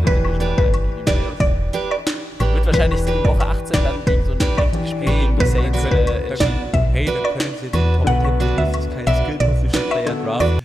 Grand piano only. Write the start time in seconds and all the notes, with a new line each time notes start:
0.04 E3 D4 G4
0.09 B4
2.71 E3 D4 G4
2.76 B4
4.72 E3 D4 G4 D5
5.38 D3 B3 F#4
5.43 B4
8.04 D3 B3 F#4
8.09 B4
10.06 D3 B3 F#4 A4